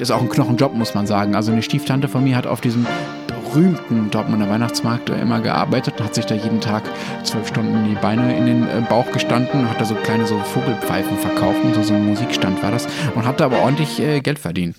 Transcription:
Already playing: french horn section G4
0.13 double bass section C2, cello section C3, french horn section D#4, viola section C5, violin section D#5 G5, taiko
0.35 double bass section C2, cello section C3, viola section C5, violin section D#5
0.57 double bass section C2, cello section C3, french horn section G4, viola section C5, violin section D#5
0.79 double bass section C2, cello section C3, viola section C5, violin section D#5
1.02 double bass section C2, cello section C3, french horn section D#4, viola section C5, violin section D#5
1.24 double bass section C2, cello section C3, viola section C5, violin section D#5
1.47 double bass section D2, cello section D3, french horn section D4, viola section A4, violin section F5, taiko, cymbal swell
1.70 double bass section D2, cello section D3, viola section A4, violin section F5
1.93 double bass section D2, cello section G3, viola section A4, violin section F5
2.15 double bass section D2, cello section F3, viola section A4, violin section F5
2.38 double bass section D2, cello section D#3, viola section A4, violin section F5
2.61 double bass section D2, cello section D3, viola section A4, violin section F5
2.82 double bass section D2, cello section D2, trombone section F3 D4, french horn section D4, string section D4 F4 A4 A5, viola section D5 F5, violin section D5, taiko, impact
3.06 viola section D5 F5
3.28 double bass section D2, cello section D2, french horn section F4, viola section D5 F5, violin section F5
3.51 viola section D5 F5
3.72 double bass section D2, cello section D2, french horn section D4, viola section D5 F5, violin section D5
3.96 viola section D5 F5
4.17 cello section D2, double bass section D2, trombone section F3 D4, french horn section D4, violin section D5, viola section D5 F5, taiko
4.40 viola section D5 F5, taiko mid
4.63 cello section D2, double bass section D2, viola section D5 F5
4.86 viola section D5 F5
5.06 cello section D2, double bass section D2, french horn section A3, violin section A4, viola section D5 F5
5.30 viola section D5 F5, taiko mid
5.51 double bass section G1, cello section G2, trombone section G3 D4, french horn section A#3, string section G4 A#4 G5, violin section A#4, viola section D5 G5, taiko
5.73 viola section D5 G5, taiko mid
5.95 double bass section G1, cello section G2, french horn section D4, violin section D5, viola section D5 G5
6.17 viola section D5 G5
6.39 double bass section G1, cello section G2, french horn section A#3, violin section A#4, viola section D5 G5
6.62 viola section D5 G5, taiko mid
6.84 double bass section G1, cello section G2, trombone section G3 D4, french horn section A#3, violin section A#4, viola section D5 G5, taiko
7.07 viola section D5 G5, taiko mid
7.29 double bass section G1, cello section G2, viola section D5 G5
7.51 viola section D5 G5, taiko mid
7.73 double bass section G1, cello section G2, french horn section G3, violin section G4, viola section D5 G5, taiko high
7.95 viola section D5 G5, taiko low
8.16 double bass section G1, cello section G2, trombone section G3 A#3, french horn section D#4, string section D#4, violin section D#5, viola section D#5 G5, taiko
8.39 viola section D#5 G5, taiko mid
8.61 double bass section G1, cello section G2, french horn section G4, viola section D#5 G5, violin section G5
8.84 viola section D#5 G5
9.06 double bass section G1, cello section G2, french horn section D#4, violin section D#5, viola section D#5 G5
9.27 viola section D#5 G5, taiko mid
9.48 double bass section G1, cello section G2, trombone section G3 A#3, french horn section G4, viola section D#5 G5, violin section G5, taiko
9.72 viola section D#5 G5, taiko mid
9.94 double bass section G1, cello section G2, french horn section A#4, viola section D#5 G5, violin section A#5
10.18 viola section D#5 G5
10.38 double bass section G1, cello section G2, french horn section G4, viola section D#5 G5, violin section G5
10.61 viola section D#5 G5, taiko mid
10.82 double bass section C2, cello section C2, trombone section G3 C4, french horn section D#4, string section G4 C5 G5, viola section D#5 G5, violin section D#5, taiko
11.05 viola section D#5 G5, taiko mid
11.27 double bass section C2, cello section C2, viola section D#5 G5
11.50 viola section D#5 G5
11.72 double bass section C2, cello section C2, viola section D#5 G5
11.94 viola section D#5 G5, taiko mid
12.16 cello section D2, double bass section D2, trombone section F3 D4, french horn section D4, string section F4 A4 D5 F5, violin section D5, viola section F5, taiko
12.38 viola section F5, taiko mid
12.60 cello section D2, double bass section D2, viola section F5
12.83 viola section F5
13.06 double bass section F1, cello section F2, trombone section F3 D#4, french horn section A3, violin section A4, string section C5 D#5, viola section D#5 F5
13.31 viola section D#5 F5, taiko mid
13.52 double bass section A#1, french horn section F3 D4, viola section A#3 F4, cello section A#3, trombone section A#3, violin section A#4 D5 A#5, concert bass drum, taiko, crash
13.75 double bass section A#1, viola section A#3
13.98 double bass section A#1, viola section A#3, taiko low

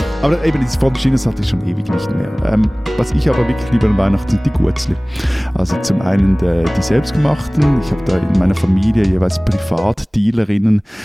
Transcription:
Already playing: steel-string acoustic guitar B3 D#4
0.00 808-style bass G#1, felt piano G#2 F#3 B3 A#4, steel-string acoustic guitar G#3, kick, crash
0.48 steel-string acoustic guitar B3
0.73 808-style bass G#1, kick
0.95 cross-stick
1.43 808-style bass G#2, kick
1.89 felt piano G#2 F#3 B3
1.93 felt piano A#4
2.38 808-style bass G#1, kick
2.64 kick
2.85 steel-string acoustic guitar B3 F#4 A#4, cross-stick
3.11 808-style bass B1, kick
3.32 felt piano B2 A#3 D4 C#5, steel-string acoustic guitar B3
3.41 felt piano D#4
3.81 808-style bass B1, steel-string acoustic guitar B3, kick
4.28 steel-string acoustic guitar D#4
4.54 808-style bass B1, kick
4.76 cross-stick
5.24 808-style bass B1, kick
5.70 felt piano B2 A#3 D#4
5.74 felt piano C#5
6.19 808-style bass B1, kick
6.65 felt piano B2 A3 D#4, steel-string acoustic guitar B3, cross-stick
6.69 felt piano C#5
7.14 808-style bass A1, steel-string acoustic guitar A4
7.41 808-style bass B1
7.60 808-style bass E1, felt piano E3 D#4 F#4, steel-string acoustic guitar E3, kick, closed hi-hat
7.64 felt piano G#4
7.87 closed hi-hat
8.09 808-style bass E2, steel-string acoustic guitar G#3, closed hi-hat
8.35 808-style bass E2, kick, closed hi-hat
8.56 cross-stick, closed hi-hat
8.83 808-style bass B1, closed hi-hat
9.04 808-style bass E2, kick, closed hi-hat
9.30 felt piano D#5, closed hi-hat
9.52 felt piano C#5, closed hi-hat
9.78 felt piano B4, closed hi-hat

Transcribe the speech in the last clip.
Aber eben, diese Fondue hatte ich schon ewig nicht mehr. Ähm, was ich aber wirklich liebe an Weihnachten sind die Gurzli. Also zum einen die, die selbstgemachten. Ich habe da in meiner Familie jeweils Privatdealerinnen,